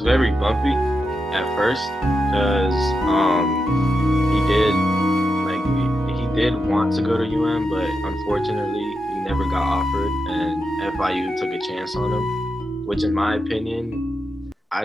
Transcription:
X:1
M:11/8
L:1/16
Q:1/4=91
K:C#dor
V:1 name="Flute"
z2 g4 a6 g4 a2 b4 | c'16- c'2 z4 | a6 g3 a g2 b6 g2 a2 | g2 f2 a2 b4 z12 |]
V:2 name="Celesta"
z4 g4 z12 z2 | z16 z6 | z16 z6 | z16 z6 |]
V:3 name="Marimba"
G4 F2 G2 G4 C2 B,2 F2 D2 B,2 | C2 D4 C2 D4 C4 D2 D4 | D2 E2 G2 F2 E4 C2 C2 E2 D2 E2- | E2 F4 F4 E2 D2 C4 C4 |]
V:4 name="Harmonium"
[G,F]16- [G,F]6 | [A,D]16- [A,D]6 | z16 z6 | z16 z6 |]
V:5 name="Harmonium"
B,16- B,6- | B,16- B,6 | z16 z6 | z16 z6 |]
V:6 name="Upright bass" clef=bass
C,,6 D,,6 C,,6 D,,4 | B,,,6 F,,6 B,,,6 F,,4 | C,,6 G,,,6 C,,6 D,,4 | E,,6 B,,,6 E,,6 B,,,4 |]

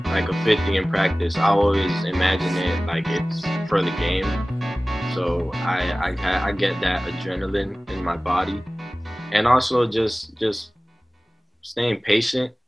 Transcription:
X:1
M:4/4
L:1/16
Q:1/4=115
K:Bdor
V:1 name="Clean electric guitar"
[G,DFB] z [G,DFB] [G,DFB] [G,DFB] z2 [G,DFB] z2 [G,DFc] z2 [G,DFB] [G,DFB] z | [G,DFB]2 [G,DFB] [G,DFB] [G,DFB] z2 [G,DFB] z2 [G,DFc] z2 [G,DFB] [G,DFB] z | [A,DFc] z2 [A,DFc] z [A,DFc] [A,DFc] z3 [A,DFc] z [A,DFc]2 z [A,DFc] | [A,DFc] z2 [A,DFc] z [A,DFc] [A,DFc] z4 z [A,DFc]2 z [A,DFc] |
[G,DFB] z2 [G,DFB] z [G,DFB] [G,DFB] z3 [G,DFB] z [G,DFB] z2 [G,DFB] | [G,DFB]2 z [G,DFB] z [G,DFB] [G,DFB] z3 [G,DFB] z3 [G,DFB] z |]
V:2 name="Fingered electric bass" clef=bass
E,,2 E,2 E,,2 E, E, E,,2 E,2 E,,2 E,2 | E,,2 E,2 E,,2 E, E, E,2 E,2 E,2 ^A,,,2 | B,,,2 B,,2 B,,,2 B,,2 B,,,2 B,,2 B,,,2 ^A,,,2 | B,,,2 B,,2 B,,,2 B,,2 B,,,2 B,,2 B,,,2 ^D,,2 |
E,,2 E,2 E,,2 E,2 E,,2 E,2 E,,2 ^D,,2 | E,,2 E,2 E,,2 E,2 E,,2 E,2 E,,2 ^D,,2 |]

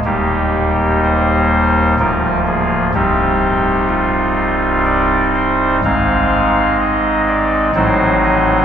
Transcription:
X:1
M:3/4
L:1/8
Q:1/4=63
K:Eb
V:1 name="Pipe organ"
G2 c2 B A | G2 F2 d c | f2 e d c e |]
V:2 name="Pipe organ" clef=bass
[E,,,E,,G,B,E]4 [D,,,D,,F,B,F]2 | [C,,,C,,G,CE]6 | [A,,,A,,A,CE]4 [=A,,,=A,,^F,CE]2 |]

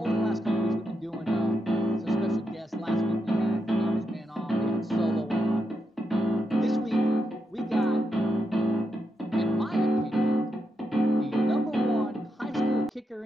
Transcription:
X:1
M:4/4
L:1/8
Q:"Swing" 1/4=149
K:Amix
V:1 name="Clean electric guitar"
[A,,G,CE] z [A,,G,CE] z3 [A,,G,CE] z | [A,,G,CE] z [A,,G,CE] z3 [A,,G,CE] z | [A,,G,CE] z [A,,G,CE] z3 [A,,G,CE] z | [A,,G,CE] z [A,,G,CE] z3 [A,,G,CE] z |
[D,A,=CF] z [D,A,CF] z3 [D,A,CF] z | [A,,G,CE] z [A,,G,CE] z3 [A,,G,CE] z | [D,A,=CF] z [D,A,CF] z3 [D,A,CF] z | [D,A,=CF] z [D,A,CF] z3 [D,A,CF] z |]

